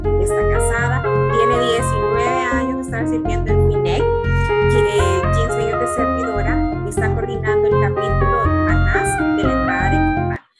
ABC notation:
X:1
M:7/8
L:1/16
Q:1/4=121
K:Fm
V:1 name="Oboe"
z2 e2 f4 c2 d2 e2 | c8 z6 | z6 B6 c2 | e2 f2 e2 e2 f4 z2 |
z6 c2 e2 d2 e2 | f2 g2 f2 e2 g4 z2 |]
V:2 name="Grand piano"
A2 A2 B4 A2 A2 F2- | F2 A2 F2 C4 E2 F2 | A2 A2 B4 A2 A2 F2- | F2 A2 F2 C4 E2 F2 |
G2 G2 A4 G2 G2 E2- | E2 G2 E2 C4 E2 F2 |]
V:3 name="Upright bass" clef=bass
F,,,2 z F,,,3 F,,,2 z F,,,2 z F,,2 | F,,,2 z E,,2 z E,,2 z F,,,3 F,,,2 | F,,,2 z F,,,3 F,,,2 z F,,,2 z F,,2 | F,,,2 z E,,2 z E,,2 z F,,,3 F,,,2 |
F,,,2 z F,,,3 F,,,2 z F,,,2 z F,,2 | F,,,2 z B,,,2 z B,,,2 z F,,,3 F,,,2 |]